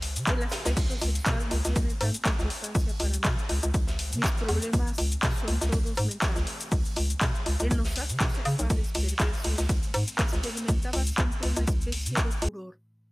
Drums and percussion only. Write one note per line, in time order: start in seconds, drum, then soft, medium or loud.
0.02 closed hi-hat medium
0.02 open hi-hat loud
0.16 closed hi-hat medium
0.16 closed hi-hat soft
0.16 shaker medium
0.27 kick loud
0.27 clap loud
0.27 closed hi-hat medium
0.27 shaker medium
0.41 shaker soft
0.52 snare loud
0.52 closed hi-hat medium
0.52 open hi-hat medium
0.65 snare loud
0.65 closed hi-hat medium
0.65 shaker medium
0.77 kick loud
0.77 closed hi-hat medium
0.77 closed hi-hat loud
0.77 crash medium
0.77 shaker medium
0.91 shaker soft
1.02 closed hi-hat medium
1.02 open hi-hat loud
1.15 closed hi-hat medium
1.15 shaker medium
1.26 kick loud
1.26 snare loud
1.26 clap loud
1.26 closed hi-hat medium
1.26 shaker medium
1.40 shaker soft
1.51 closed hi-hat medium
1.51 open hi-hat loud
1.65 snare soft
1.65 closed hi-hat medium
1.65 shaker medium
1.76 kick loud
1.76 closed hi-hat medium
1.76 shaker medium
1.90 closed hi-hat soft
1.90 shaker soft
2.01 closed hi-hat medium
2.01 open hi-hat loud
2.14 closed hi-hat medium
2.14 shaker medium
2.25 kick loud
2.25 snare loud
2.25 clap loud
2.25 closed hi-hat medium
2.25 shaker medium
2.39 snare soft
2.39 shaker soft
2.50 closed hi-hat medium
2.50 open hi-hat medium
2.64 closed hi-hat medium
2.64 shaker medium
2.75 kick loud
2.75 closed hi-hat medium
2.75 open hi-hat medium
2.75 shaker medium
2.89 shaker soft
2.99 closed hi-hat medium
2.99 open hi-hat loud
3.14 closed hi-hat medium
3.14 shaker medium
3.24 kick loud
3.24 snare loud
3.24 clap loud
3.24 closed hi-hat loud
3.24 closed hi-hat medium
3.24 shaker medium
3.38 shaker soft
3.49 closed hi-hat medium
3.49 open hi-hat loud
3.63 closed hi-hat medium
3.63 shaker medium
3.74 kick loud
3.74 closed hi-hat medium
3.74 shaker medium
3.87 snare medium
3.87 shaker soft
3.99 closed hi-hat medium
3.99 open hi-hat loud
4.12 closed hi-hat soft
4.12 closed hi-hat medium
4.12 shaker medium
4.24 kick loud
4.24 snare loud
4.24 clap loud
4.24 closed hi-hat medium
4.24 shaker medium
4.37 snare soft
4.37 shaker soft
4.49 closed hi-hat medium
4.49 open hi-hat loud
4.62 closed hi-hat medium
4.62 shaker medium
4.73 kick loud
4.73 closed hi-hat medium
4.73 shaker medium
4.87 shaker soft
4.98 closed hi-hat medium
4.98 open hi-hat loud
5.12 closed hi-hat medium
5.12 shaker medium
5.23 kick loud
5.23 snare loud
5.23 clap loud
5.23 closed hi-hat medium
5.23 shaker medium
5.37 shaker soft
5.48 closed hi-hat medium
5.48 open hi-hat loud
5.61 snare medium
5.61 closed hi-hat medium
5.61 shaker medium
5.72 kick loud
5.72 closed hi-hat loud
5.72 closed hi-hat medium
5.72 shaker medium
5.86 closed hi-hat soft
5.86 shaker soft
5.97 closed hi-hat medium
5.97 open hi-hat loud
6.11 closed hi-hat medium
6.11 shaker medium
6.22 kick loud
6.22 snare loud
6.22 clap loud
6.22 closed hi-hat loud
6.22 closed hi-hat medium
6.22 shaker medium
6.36 snare soft
6.36 shaker soft
6.47 closed hi-hat medium
6.47 open hi-hat medium
6.61 closed hi-hat medium
6.61 shaker medium
6.72 kick loud
6.72 closed hi-hat medium
6.72 open hi-hat medium
6.72 shaker medium
6.85 shaker soft
6.96 closed hi-hat medium
6.96 open hi-hat loud
7.10 closed hi-hat medium
7.10 shaker medium
7.21 kick loud
7.21 snare loud
7.21 clap loud
7.21 closed hi-hat medium
7.21 shaker medium
7.35 shaker soft
7.46 closed hi-hat medium
7.46 open hi-hat loud
7.60 closed hi-hat medium
7.60 shaker medium
7.71 kick loud
7.71 closed hi-hat medium
7.71 shaker medium
7.85 snare medium
7.85 shaker soft
7.96 closed hi-hat medium
7.96 open hi-hat loud
8.09 closed hi-hat medium
8.09 closed hi-hat soft
8.09 shaker medium
8.20 kick loud
8.20 snare loud
8.20 clap loud
8.20 closed hi-hat medium
8.20 shaker medium
8.34 snare soft
8.34 shaker soft
8.45 closed hi-hat medium
8.45 open hi-hat loud
8.59 closed hi-hat medium
8.59 shaker medium
8.70 kick loud
8.70 closed hi-hat medium
8.70 ride medium
8.70 shaker medium
8.84 shaker soft
8.94 closed hi-hat medium
8.94 open hi-hat loud
8.94 ride medium
9.09 closed hi-hat medium
9.09 shaker medium
9.20 kick loud
9.20 snare loud
9.20 clap loud
9.20 closed hi-hat medium
9.20 ride medium
9.20 shaker medium
9.33 shaker soft
9.44 closed hi-hat medium
9.44 open hi-hat loud
9.44 ride medium
9.58 snare medium
9.58 closed hi-hat medium
9.58 shaker medium
9.69 kick loud
9.69 closed hi-hat medium
9.69 closed hi-hat loud
9.69 ride medium
9.69 shaker medium
9.83 closed hi-hat soft
9.83 shaker soft
9.94 closed hi-hat medium
9.94 open hi-hat loud
9.94 ride medium
10.08 closed hi-hat medium
10.08 shaker medium
10.19 kick loud
10.19 snare loud
10.19 clap loud
10.19 closed hi-hat medium
10.19 ride medium
10.19 shaker medium
10.32 snare soft
10.32 shaker soft
10.43 closed hi-hat medium
10.43 open hi-hat medium
10.43 ride medium
10.57 closed hi-hat medium
10.57 shaker medium
10.68 kick loud
10.68 closed hi-hat medium
10.68 ride medium
10.68 shaker medium
10.82 shaker soft
10.93 open hi-hat loud
10.93 ride medium
11.07 closed hi-hat medium
11.07 shaker medium
11.18 kick loud
11.18 clap loud
11.18 closed hi-hat medium
11.18 ride medium
11.18 shaker medium
11.32 shaker soft
11.43 open hi-hat medium
11.43 ride medium
11.56 closed hi-hat medium
11.56 shaker medium
11.67 kick loud
11.67 closed hi-hat medium
11.67 ride medium
11.67 shaker medium
11.81 shaker soft
11.92 open hi-hat loud
11.92 ride medium
12.06 closed hi-hat medium
12.06 shaker medium
12.17 kick loud
12.17 clap loud
12.17 closed hi-hat medium
12.17 ride medium
12.17 shaker medium
12.31 shaker soft
12.42 open hi-hat medium
12.42 ride medium